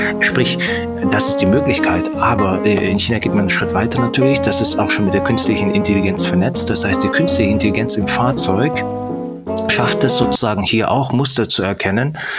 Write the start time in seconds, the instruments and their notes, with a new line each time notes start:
Already playing: grand piano F1 F2, tenor saxophone G#3
0.30 tenor saxophone F3, grand piano G#3 A#3 C4 C#4
0.66 grand piano F1, tenor saxophone A#3
1.02 grand piano G#3 A#3 C4 C#4, tenor saxophone C4
1.28 tenor saxophone C#4
1.39 grand piano F1
1.76 grand piano G#3 A#3 C4 C#4, tenor saxophone D#4
2.14 grand piano F1, tenor saxophone C#4
2.38 tenor saxophone C4
2.49 grand piano G#3 A#3 C4 C#4, tenor saxophone G#3
2.87 grand piano F1
3.22 tenor saxophone F3, grand piano G#3 A#3 C4 C#4
3.60 grand piano F1, tenor saxophone A#3
3.96 grand piano G#3 A#3 C4 C#4, tenor saxophone C4
4.21 tenor saxophone C#4
4.32 grand piano F1
4.66 tenor saxophone D4
4.70 grand piano G#3 A#3 C4 C#4, tenor saxophone D#4
5.07 grand piano F1, tenor saxophone C#4
5.30 tenor saxophone C4
5.43 grand piano G#3 A#3 C4 C#4, tenor saxophone G#3
5.80 grand piano F1
6.17 tenor saxophone F3, grand piano G#3 A#3 C4 C#4
6.54 grand piano F1, tenor saxophone A#3
6.90 grand piano G#3 A#3 C4 C#4, tenor saxophone C4
7.14 tenor saxophone C#4
7.27 grand piano F1 F2
7.63 grand piano G#3 A#3 C4 C#4, tenor saxophone G#3
8.00 grand piano C#2, tenor saxophone B3
8.25 tenor saxophone C#4
8.33 grand piano F3 A3 B3 C#4, tenor saxophone A#3
8.38 tenor saxophone B3
8.73 grand piano G#1
9.09 grand piano F3 A3 B3 C#4
9.47 grand piano F#2, tenor saxophone A3
9.72 tenor saxophone G#3
9.83 grand piano E3 F#3 G#3 A3 B3
10.09 tenor saxophone B3
10.20 grand piano C#2 C#3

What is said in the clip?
Sprich, das ist die Möglichkeit. Aber äh, in China geht man einen Schritt weiter natürlich. Das ist auch schon mit der künstlichen Intelligenz vernetzt. Das heißt, die künstliche Intelligenz im Fahrzeug schafft es sozusagen hier auch Muster zu erkennen